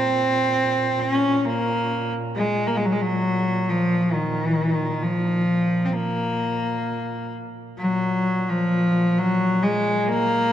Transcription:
Already playing: A#2 C4
1.00 C#4
1.45 A#3
2.36 G#3
2.67 A#3
2.77 G#3
2.85 F#3
2.92 G#3
3.01 F#3
3.69 F3
4.13 D#3
5.03 F3
5.85 C4
5.93 A#3
7.78 A#2 F#3
8.49 F3
9.19 F#3
9.63 G#3
10.08 A#3

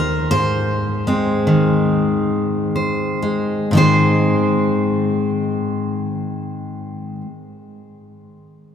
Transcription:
Already playing: D#2 D#3 D#4 A#4 C5
0.31 G#2 C5
1.07 G#3 C4
1.47 D#3
2.76 C5
3.22 G#3
3.71 G#2 D#3 G#3
3.77 C4 C5

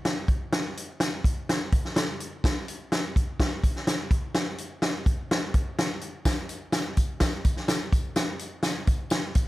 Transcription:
0.05 snare, closed hi-hat
0.28 kick, closed hi-hat
0.52 snare, closed hi-hat
0.77 closed hi-hat
1.00 snare, closed hi-hat
1.24 kick, closed hi-hat
1.49 snare, closed hi-hat
1.72 kick, closed hi-hat
1.85 snare
1.96 snare, closed hi-hat
2.20 closed hi-hat
2.44 kick, snare, closed hi-hat
2.68 closed hi-hat
2.92 snare, closed hi-hat
3.16 kick, closed hi-hat
3.40 kick, snare, closed hi-hat
3.64 kick, closed hi-hat
3.76 snare
3.87 snare, closed hi-hat
4.11 kick, closed hi-hat
4.34 snare, closed hi-hat
4.58 closed hi-hat
4.82 snare, closed hi-hat
5.06 kick, closed hi-hat
5.31 snare, closed hi-hat
5.54 kick, closed hi-hat
5.79 snare, closed hi-hat
6.01 closed hi-hat
6.25 kick, snare, closed hi-hat, tambourine
6.49 closed hi-hat, tambourine
6.72 snare, closed hi-hat, tambourine
6.97 kick, closed hi-hat, tambourine
7.20 kick, snare, closed hi-hat, tambourine
7.44 kick, closed hi-hat, tambourine
7.57 snare
7.68 snare, closed hi-hat, tambourine
7.93 kick, closed hi-hat, tambourine
8.16 snare, closed hi-hat, tambourine
8.39 closed hi-hat, tambourine
8.63 snare, closed hi-hat, tambourine
8.87 kick, closed hi-hat, tambourine
9.10 snare, closed hi-hat, tambourine
9.35 kick, closed hi-hat, tambourine

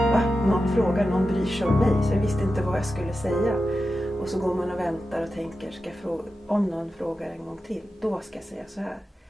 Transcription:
Already playing: C#2 A#3 A#4 F5 A#5 C6 F6
0.50 F#3
1.10 A#3
1.65 C#2 G#2 C#6
3.28 F4 G#4 C5

